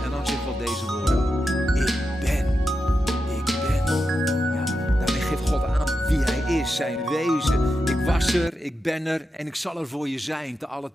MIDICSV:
0, 0, Header, 1, 8, 480
1, 0, Start_track
1, 0, Tempo, 800000
1, 643, Time_signature, 4, 2, 24, 8
1, 5085, End_track
2, 0, Start_track
2, 0, Title_t, "Synth bell"
2, 0, Program_c, 0, 98
2, 0, Note_on_c, 0, 87, 99
2, 402, Note_on_c, 0, 85, 88
2, 433, Note_off_c, 0, 87, 0
2, 533, Note_on_c, 0, 87, 93
2, 536, Note_off_c, 0, 85, 0
2, 643, Note_on_c, 0, 88, 94
2, 646, Note_off_c, 0, 87, 0
2, 882, Note_on_c, 0, 92, 104
2, 890, Note_off_c, 0, 88, 0
2, 940, Note_off_c, 0, 92, 0
2, 1010, Note_on_c, 0, 90, 98
2, 1083, Note_on_c, 0, 91, 77
2, 1085, Note_off_c, 0, 90, 0
2, 1121, Note_on_c, 0, 92, 94
2, 1122, Note_off_c, 0, 91, 0
2, 1603, Note_on_c, 0, 87, 96
2, 1616, Note_off_c, 0, 92, 0
2, 2083, Note_on_c, 0, 88, 93
2, 2097, Note_off_c, 0, 87, 0
2, 2326, Note_on_c, 0, 90, 97
2, 2330, Note_off_c, 0, 88, 0
2, 2454, Note_on_c, 0, 92, 107
2, 2458, Note_off_c, 0, 90, 0
2, 2566, Note_on_c, 0, 90, 101
2, 2567, Note_off_c, 0, 92, 0
2, 3021, Note_off_c, 0, 90, 0
2, 3049, Note_on_c, 0, 87, 85
2, 3526, Note_on_c, 0, 90, 93
2, 3540, Note_off_c, 0, 87, 0
2, 4246, Note_on_c, 0, 85, 83
2, 4266, Note_off_c, 0, 90, 0
2, 4374, Note_on_c, 0, 87, 88
2, 4378, Note_off_c, 0, 85, 0
2, 4423, Note_off_c, 0, 87, 0
2, 4485, Note_on_c, 0, 88, 95
2, 4707, Note_off_c, 0, 88, 0
2, 4724, Note_on_c, 0, 92, 99
2, 4854, Note_on_c, 0, 90, 92
2, 4857, Note_off_c, 0, 92, 0
2, 4927, Note_off_c, 0, 90, 0
2, 4928, Note_on_c, 0, 91, 72
2, 4965, Note_off_c, 0, 91, 0
2, 4966, Note_on_c, 0, 92, 98
2, 5085, Note_off_c, 0, 92, 0
2, 5085, End_track
3, 0, Start_track
3, 0, Title_t, "Ambient pad"
3, 0, Program_c, 1, 92
3, 0, Note_on_c, 1, 73, 83
3, 0, Note_on_c, 1, 78, 77
3, 0, Note_on_c, 1, 82, 72
3, 618, Note_off_c, 1, 78, 0
3, 630, Note_off_c, 1, 82, 0
3, 642, Note_on_c, 1, 78, 76
3, 642, Note_on_c, 1, 80, 77
3, 2306, Note_off_c, 1, 80, 0
3, 2317, Note_on_c, 1, 82, 80
3, 3271, Note_off_c, 1, 82, 0
3, 3281, Note_on_c, 1, 82, 71
3, 4470, Note_off_c, 1, 82, 0
3, 4480, Note_on_c, 1, 80, 70
3, 5085, Note_off_c, 1, 73, 0
3, 5085, Note_off_c, 1, 78, 0
3, 5085, Note_off_c, 1, 80, 0
3, 5085, End_track
4, 0, Start_track
4, 0, Title_t, "Celesta"
4, 0, Program_c, 2, 8
4, 160, Note_on_c, 2, 80, 79
4, 858, Note_off_c, 2, 80, 0
4, 3762, Note_on_c, 2, 75, 62
4, 4633, Note_off_c, 2, 75, 0
4, 5085, End_track
5, 0, Start_track
5, 0, Title_t, "FM electric piano"
5, 0, Program_c, 3, 5
5, 0, Control_c, 3, 64, 127
5, 0, Note_on_c, 3, 47, 66
5, 0, Note_on_c, 3, 59, 61
5, 0, Note_on_c, 3, 63, 66
5, 0, Note_on_c, 3, 70, 78
5, 370, Note_off_c, 3, 47, 0
5, 377, Note_off_c, 3, 59, 0
5, 391, Note_off_c, 3, 70, 0
5, 404, Note_off_c, 3, 63, 0
5, 622, Note_on_c, 3, 49, 65
5, 633, Note_on_c, 3, 59, 62
5, 644, Note_on_c, 3, 63, 64
5, 650, Control_c, 3, 64, 0
5, 654, Note_on_c, 3, 64, 60
5, 665, Note_on_c, 3, 65, 57
5, 696, Note_off_c, 3, 65, 0
5, 705, Note_on_c, 3, 66, 70
5, 746, Control_c, 3, 64, 127
5, 2288, Note_off_c, 3, 49, 0
5, 2294, Note_off_c, 3, 59, 0
5, 2299, Note_off_c, 3, 63, 0
5, 2304, Note_on_c, 3, 51, 67
5, 2305, Note_off_c, 3, 64, 0
5, 2319, Note_on_c, 3, 59, 61
5, 2330, Note_off_c, 3, 66, 0
5, 2332, Control_c, 3, 64, 0
5, 2333, Note_on_c, 3, 63, 65
5, 2348, Note_on_c, 3, 70, 78
5, 2428, Control_c, 3, 64, 127
5, 4210, Note_off_c, 3, 51, 0
5, 4217, Note_off_c, 3, 59, 0
5, 4224, Note_off_c, 3, 63, 0
5, 4232, Note_off_c, 3, 70, 0
5, 4465, Note_on_c, 3, 49, 68
5, 4476, Note_on_c, 3, 59, 59
5, 4487, Note_on_c, 3, 63, 57
5, 4491, Control_c, 3, 64, 0
5, 4498, Note_on_c, 3, 64, 61
5, 4508, Note_on_c, 3, 66, 75
5, 4613, Control_c, 3, 64, 127
5, 5085, Note_off_c, 3, 49, 0
5, 5085, Note_off_c, 3, 59, 0
5, 5085, Note_off_c, 3, 63, 0
5, 5085, Note_off_c, 3, 64, 0
5, 5085, Note_off_c, 3, 66, 0
5, 5085, End_track
6, 0, Start_track
6, 0, Title_t, "Nylon-string guitar"
6, 0, Program_c, 4, 24
6, 0, Note_on_c, 4, 47, 89
6, 0, Note_on_c, 4, 58, 59
6, 0, Note_on_c, 4, 63, 60
6, 0, Note_on_c, 4, 66, 64
6, 641, Note_on_c, 4, 49, 87
6, 642, Note_off_c, 4, 47, 0
6, 642, Note_off_c, 4, 66, 0
6, 645, Note_on_c, 4, 64, 76
6, 694, Note_off_c, 4, 58, 0
6, 881, Note_off_c, 4, 64, 0
6, 881, Note_on_c, 4, 54, 59
6, 882, Note_off_c, 4, 63, 0
6, 885, Note_on_c, 4, 59, 59
6, 888, Note_on_c, 4, 64, 63
6, 1838, Note_off_c, 4, 59, 0
6, 1841, Note_on_c, 4, 59, 66
6, 2320, Note_off_c, 4, 49, 0
6, 2323, Note_on_c, 4, 47, 86
6, 2378, Note_off_c, 4, 64, 0
6, 2555, Note_off_c, 4, 47, 0
6, 2562, Note_on_c, 4, 47, 81
6, 2565, Note_on_c, 4, 63, 73
6, 2800, Note_off_c, 4, 54, 0
6, 2802, Note_on_c, 4, 54, 57
6, 2804, Note_off_c, 4, 59, 0
6, 2806, Note_on_c, 4, 58, 58
6, 2807, Note_off_c, 4, 63, 0
6, 2810, Note_on_c, 4, 63, 66
6, 3756, Note_off_c, 4, 58, 0
6, 3763, Note_on_c, 4, 58, 60
6, 4481, Note_off_c, 4, 47, 0
6, 4484, Note_off_c, 4, 63, 0
6, 4484, Note_on_c, 4, 49, 83
6, 4487, Note_on_c, 4, 64, 68
6, 4535, Note_off_c, 4, 58, 0
6, 4719, Note_off_c, 4, 54, 0
6, 4722, Note_off_c, 4, 64, 0
6, 4722, Note_on_c, 4, 54, 61
6, 4725, Note_on_c, 4, 59, 61
6, 4729, Note_on_c, 4, 64, 68
6, 5085, Note_off_c, 4, 49, 0
6, 5085, Note_off_c, 4, 54, 0
6, 5085, Note_off_c, 4, 59, 0
6, 5085, Note_off_c, 4, 64, 0
6, 5085, End_track
7, 0, Start_track
7, 0, Title_t, "808-style bass"
7, 0, Program_c, 5, 38
7, 0, Note_on_c, 5, 35, 103
7, 404, Note_on_c, 5, 42, 103
7, 413, Note_off_c, 5, 35, 0
7, 632, Note_off_c, 5, 42, 0
7, 643, Note_on_c, 5, 37, 110
7, 998, Note_off_c, 5, 37, 0
7, 1013, Note_on_c, 5, 37, 102
7, 1349, Note_off_c, 5, 37, 0
7, 1361, Note_on_c, 5, 37, 104
7, 1717, Note_off_c, 5, 37, 0
7, 1730, Note_on_c, 5, 37, 107
7, 2085, Note_on_c, 5, 40, 97
7, 2094, Note_off_c, 5, 37, 0
7, 2207, Note_off_c, 5, 40, 0
7, 2214, Note_on_c, 5, 42, 99
7, 2909, Note_off_c, 5, 42, 0
7, 2933, Note_on_c, 5, 34, 104
7, 3269, Note_off_c, 5, 34, 0
7, 3281, Note_on_c, 5, 35, 105
7, 3637, Note_off_c, 5, 35, 0
7, 3652, Note_on_c, 5, 35, 99
7, 3989, Note_off_c, 5, 35, 0
7, 4485, Note_on_c, 5, 37, 115
7, 4839, Note_off_c, 5, 37, 0
7, 4854, Note_on_c, 5, 37, 109
7, 5085, Note_off_c, 5, 37, 0
7, 5085, End_track
8, 0, Start_track
8, 0, Title_t, "Drums"
8, 161, Note_on_c, 9, 42, 67
8, 171, Note_on_c, 9, 38, 118
8, 221, Note_off_c, 9, 42, 0
8, 231, Note_off_c, 9, 38, 0
8, 402, Note_on_c, 9, 46, 71
8, 462, Note_off_c, 9, 46, 0
8, 642, Note_on_c, 9, 36, 123
8, 642, Note_on_c, 9, 42, 80
8, 702, Note_off_c, 9, 36, 0
8, 702, Note_off_c, 9, 42, 0
8, 882, Note_on_c, 9, 42, 76
8, 942, Note_off_c, 9, 42, 0
8, 1011, Note_on_c, 9, 36, 92
8, 1071, Note_off_c, 9, 36, 0
8, 1123, Note_on_c, 9, 42, 75
8, 1129, Note_on_c, 9, 38, 113
8, 1183, Note_off_c, 9, 42, 0
8, 1189, Note_off_c, 9, 38, 0
8, 1359, Note_on_c, 9, 36, 86
8, 1361, Note_on_c, 9, 42, 63
8, 1419, Note_off_c, 9, 36, 0
8, 1421, Note_off_c, 9, 42, 0
8, 1491, Note_on_c, 9, 36, 98
8, 1551, Note_off_c, 9, 36, 0
8, 1602, Note_on_c, 9, 42, 74
8, 1662, Note_off_c, 9, 42, 0
8, 1730, Note_on_c, 9, 36, 103
8, 1790, Note_off_c, 9, 36, 0
8, 1842, Note_on_c, 9, 42, 80
8, 1849, Note_on_c, 9, 37, 97
8, 1849, Note_on_c, 9, 38, 72
8, 1902, Note_off_c, 9, 42, 0
8, 1909, Note_off_c, 9, 37, 0
8, 1909, Note_off_c, 9, 38, 0
8, 2081, Note_on_c, 9, 42, 66
8, 2091, Note_on_c, 9, 38, 118
8, 2141, Note_off_c, 9, 42, 0
8, 2151, Note_off_c, 9, 38, 0
8, 2212, Note_on_c, 9, 36, 87
8, 2272, Note_off_c, 9, 36, 0
8, 2322, Note_on_c, 9, 46, 73
8, 2382, Note_off_c, 9, 46, 0
8, 2563, Note_on_c, 9, 42, 84
8, 2623, Note_off_c, 9, 42, 0
8, 2803, Note_on_c, 9, 42, 72
8, 2863, Note_off_c, 9, 42, 0
8, 2932, Note_on_c, 9, 36, 91
8, 2992, Note_off_c, 9, 36, 0
8, 3044, Note_on_c, 9, 42, 72
8, 3050, Note_on_c, 9, 38, 110
8, 3104, Note_off_c, 9, 42, 0
8, 3110, Note_off_c, 9, 38, 0
8, 3279, Note_on_c, 9, 36, 84
8, 3281, Note_on_c, 9, 42, 64
8, 3339, Note_off_c, 9, 36, 0
8, 3341, Note_off_c, 9, 42, 0
8, 3411, Note_on_c, 9, 36, 98
8, 3471, Note_off_c, 9, 36, 0
8, 3523, Note_on_c, 9, 42, 73
8, 3583, Note_off_c, 9, 42, 0
8, 3650, Note_on_c, 9, 36, 94
8, 3710, Note_off_c, 9, 36, 0
8, 3763, Note_on_c, 9, 42, 81
8, 3769, Note_on_c, 9, 37, 99
8, 3769, Note_on_c, 9, 38, 74
8, 3823, Note_off_c, 9, 42, 0
8, 3829, Note_off_c, 9, 37, 0
8, 3829, Note_off_c, 9, 38, 0
8, 4483, Note_on_c, 9, 36, 115
8, 4483, Note_on_c, 9, 42, 87
8, 4543, Note_off_c, 9, 36, 0
8, 4543, Note_off_c, 9, 42, 0
8, 4723, Note_on_c, 9, 42, 73
8, 4783, Note_off_c, 9, 42, 0
8, 4852, Note_on_c, 9, 36, 89
8, 4912, Note_off_c, 9, 36, 0
8, 4965, Note_on_c, 9, 42, 72
8, 4971, Note_on_c, 9, 38, 118
8, 5025, Note_off_c, 9, 42, 0
8, 5031, Note_off_c, 9, 38, 0
8, 5085, End_track
0, 0, End_of_file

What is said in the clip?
En dan zegt God deze woorden ook. Ik ben. Ik ben. Ja, daarmee geeft God aan wie hij is, zijn wezen. Ik was er, ik ben er en ik zal er voor je zijn te alle